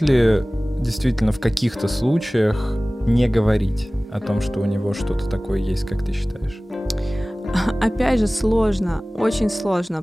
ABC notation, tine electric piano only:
X:1
M:4/4
L:1/16
Q:"Swing 16ths" 1/4=97
K:Fdor
V:1 name="Tine electric piano"
[G,DEB]8- [G,DEB]3 [G,DEc]3 z2 | [A,CGB]8- [A,CGB]3 [A,CGc]4- [A,CGc] | [G,DFB]8- [G,DFB]3 [G,DFc]4- [G,DFc] | [A,EFc]8- [A,EFc]3 [A,EFd]3 z2 |]